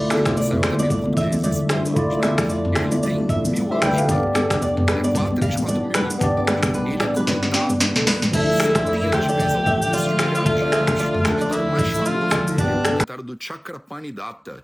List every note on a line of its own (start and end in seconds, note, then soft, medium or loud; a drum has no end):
0.00 0.16 D2 loud
0.00 4.05 D3 medium
0.00 1.91 A3 medium
0.00 4.05 A3 medium
0.00 4.05 D4 loud
0.00 1.92 E4 medium
0.00 1.93 F4 medium
0.00 1.94 D5 medium
0.00 4.05 E5 medium
0.10 0.21 A4 medium
0.10 finger snap medium
0.10 cross-stick loud
0.10 high conga medium
0.10 shaker medium
0.26 0.55 C2 medium
0.26 0.34 C5 medium
0.26 finger snap medium
0.26 kick medium
0.26 cross-stick loud
0.26 shaker medium
0.37 0.47 D5 medium
0.37 shaker medium
0.52 mid tom medium
0.52 high conga medium
0.63 1.05 D2 loud
0.63 0.74 C5 medium
0.63 finger snap medium
0.63 cross-stick loud
0.63 shaker soft
0.79 0.87 D5 medium
0.79 high conga medium
0.79 shaker medium
0.90 1.00 D5 medium
0.90 kick medium
0.90 low conga medium
0.90 shaker medium
1.06 high conga medium
1.17 1.49 E2 loud
1.17 1.27 E5 medium
1.17 kick medium
1.17 shaker medium
1.32 high conga medium
1.32 shaker medium
1.44 1.54 D5 medium
1.44 low conga medium
1.44 shaker medium
1.69 1.80 C5 medium
1.69 finger snap medium
1.69 cross-stick medium
1.69 low conga medium
1.69 shaker medium
1.85 shaker medium
1.94 2.29 D2 loud
1.94 4.04 A3 medium
1.94 4.04 E4 medium
1.94 4.05 F4 medium
1.94 kick loud
1.94 shaker medium
1.99 3.54 D5 medium
2.12 2.19 D5 medium
2.23 2.33 E5 medium
2.23 finger snap medium
2.23 cross-stick medium
2.23 high conga medium
2.23 shaker medium
2.38 2.67 F2 loud
2.38 finger snap medium
2.38 kick medium
2.38 cross-stick loud
2.38 shaker medium
2.49 2.60 D5 medium
2.49 shaker medium
2.65 mid tom medium
2.65 high conga medium
2.75 3.08 D2 loud
2.75 2.86 C5 medium
2.75 finger snap medium
2.75 cross-stick loud
2.75 shaker soft
2.91 2.99 D5 medium
2.91 high conga medium
2.91 shaker medium
3.03 3.13 D5 medium
3.03 low conga medium
3.03 shaker medium
3.18 high conga medium
3.29 3.50 A1 medium
3.29 3.39 E5 medium
3.29 kick medium
3.29 shaker medium
3.45 high conga medium
3.45 shaker medium
3.56 low conga medium
3.56 shaker medium
3.71 3.82 G4 medium
3.71 3.79 C5 medium
3.71 3.82 E5 medium
3.82 4.03 D2 medium
3.82 3.97 B4 medium
3.82 3.93 D5 medium
3.82 3.97 G5 medium
3.82 finger snap medium
3.82 cross-stick medium
3.82 low conga medium
3.82 shaker medium
3.98 4.23 A4 medium
3.98 4.23 F5 medium
3.98 shaker medium
4.06 4.41 G1 loud
4.06 8.30 G3 medium
4.06 6.16 B3 medium
4.06 8.30 B3 medium
4.06 6.17 D4 medium
4.06 8.30 D4 medium
4.06 6.18 G4 medium
4.06 kick loud
4.06 shaker medium
4.11 6.18 D5 medium
4.35 4.51 A4 medium
4.35 finger snap medium
4.35 cross-stick medium
4.35 high conga medium
4.35 shaker medium
4.50 4.80 F1 medium
4.50 4.58 B4 medium
4.50 finger snap medium
4.50 kick medium
4.50 cross-stick loud
4.50 shaker medium
4.62 4.72 D5 medium
4.62 shaker medium
4.77 mid tom medium
4.77 high conga medium
4.88 5.29 G1 medium
4.88 4.99 B4 medium
4.88 finger snap medium
4.88 cross-stick loud
4.88 shaker soft
5.04 5.11 D5 medium
5.04 high conga medium
5.04 shaker medium
5.15 5.25 D5 loud
5.15 kick medium
5.15 low conga medium
5.15 shaker medium
5.31 high conga medium
5.42 5.74 A1 loud
5.42 5.52 F5 medium
5.42 kick medium
5.42 shaker medium
5.57 high conga medium
5.57 shaker medium
5.68 5.78 D5 medium
5.68 low conga medium
5.68 shaker medium
5.94 6.05 B4 medium
5.94 finger snap medium
5.94 cross-stick medium
5.94 low conga medium
5.94 shaker medium
6.10 shaker medium
6.19 6.53 G1 loud
6.19 8.28 B3 medium
6.19 8.29 D4 medium
6.19 8.30 G4 medium
6.19 kick loud
6.19 shaker medium
6.24 8.31 D5 medium
6.37 6.44 D5 medium
6.47 6.58 B4 medium
6.47 finger snap medium
6.47 cross-stick loud
6.47 high conga medium
6.47 shaker medium
6.63 7.01 B1 medium
6.63 finger snap medium
6.63 kick medium
6.63 cross-stick loud
6.63 high conga soft
6.63 shaker medium
6.74 6.85 B4 medium
6.74 shaker medium
6.90 high conga medium
7.00 7.21 A1 loud
7.00 7.11 D5 medium
7.00 finger snap medium
7.00 cross-stick loud
7.00 shaker soft
7.16 7.24 B4 medium
7.16 high conga medium
7.16 shaker medium
7.27 7.48 G1 loud
7.27 7.38 B4 medium
7.27 snare medium
7.27 low conga medium
7.27 shaker medium
7.43 snare medium
7.43 high conga medium
7.54 7.64 G4 medium
7.54 snare medium
7.54 shaker medium
7.69 7.78 G1 medium
7.69 high conga medium
7.69 shaker medium
7.80 snare medium
7.80 low conga medium
7.80 shaker medium
7.96 8.04 B1 medium
7.96 8.03 A4 medium
7.96 snare medium
8.07 8.17 B4 medium
8.07 snare loud
8.07 open hi-hat medium
8.07 low conga medium
8.07 shaker medium
8.22 8.31 A1 medium
8.22 snare medium
8.22 shaker medium
8.31 8.76 D2 loud
8.31 12.54 D3 medium
8.31 10.41 F3 medium
8.31 12.54 F3 loud
8.31 10.41 A3 medium
8.31 12.54 A3 medium
8.31 10.42 D4 medium
8.31 9.10 E4 loud
8.31 10.44 E5 medium
8.31 10.43 E5 medium
8.31 kick loud
8.31 crash loud
8.31 shaker medium
8.36 10.43 A4 medium
8.60 8.70 A4 medium
8.60 finger snap medium
8.60 cross-stick loud
8.60 shaker medium
8.75 9.05 F2 loud
8.75 8.83 C5 medium
8.75 finger snap medium
8.75 kick medium
8.75 cross-stick loud
8.75 shaker medium
8.86 8.97 D5 medium
8.86 shaker medium
9.02 mid tom medium
9.12 9.45 D2 loud
9.12 9.95 G4 loud
9.12 9.24 C5 medium
9.12 finger snap medium
9.12 cross-stick loud
9.12 shaker soft
9.29 9.36 D5 medium
9.29 shaker medium
9.40 9.50 D5 medium
9.40 kick medium
9.40 shaker medium
9.66 9.99 A1 loud
9.66 9.77 E5 medium
9.66 kick loud
9.66 shaker medium
9.82 shaker medium
9.93 10.46 F4 loud
9.93 10.03 D5 medium
9.93 shaker medium
10.19 10.30 C5 medium
10.19 finger snap medium
10.19 cross-stick medium
10.19 shaker medium
10.35 shaker medium
10.43 10.78 D2 loud
10.43 12.53 F3 medium
10.43 12.54 A3 medium
10.43 12.54 D4 medium
10.43 13.04 D4 medium
10.43 11.28 F4 loud
10.43 12.55 E5 medium
10.43 kick loud
10.43 shaker medium
10.48 12.56 A4 medium
10.62 10.69 D5 medium
10.72 10.83 E5 medium
10.72 finger snap medium
10.72 cross-stick loud
10.72 shaker medium
10.87 11.17 D2 loud
10.87 finger snap medium
10.87 kick loud
10.87 cross-stick loud
10.87 shaker medium
10.99 11.09 D5 medium
10.99 shaker medium
11.14 mid tom medium
11.25 11.58 D2 loud
11.25 11.54 D4 medium
11.25 11.36 C5 medium
11.25 finger snap medium
11.25 cross-stick loud
11.25 shaker soft
11.41 11.49 D5 medium
11.41 shaker medium
11.52 12.07 E4 loud
11.52 11.62 D5 medium
11.52 shaker medium
11.79 11.99 A1 loud
11.79 11.89 E5 medium
11.79 kick medium
11.79 shaker medium
11.94 shaker medium
12.06 12.48 F4 medium
12.06 shaker medium
12.21 12.32 C5 medium
12.31 12.52 D2 medium
12.31 12.42 D5 medium
12.31 finger snap medium
12.31 cross-stick loud
12.31 shaker medium
12.47 shaker medium
12.56 12.91 G1 loud
12.56 13.04 G3 medium
12.56 12.64 A#3 medium
12.56 13.04 B3 medium
12.56 13.04 D4 medium
12.56 kick loud
12.56 shaker medium
12.61 13.04 B3 medium
12.61 13.04 G4 medium
12.85 12.95 A4 medium
12.85 finger snap medium
12.85 cross-stick medium
12.85 shaker medium
13.00 13.04 B1 medium
13.00 13.04 B4 medium
13.00 finger snap medium
13.00 kick loud
13.00 cross-stick loud
13.00 shaker medium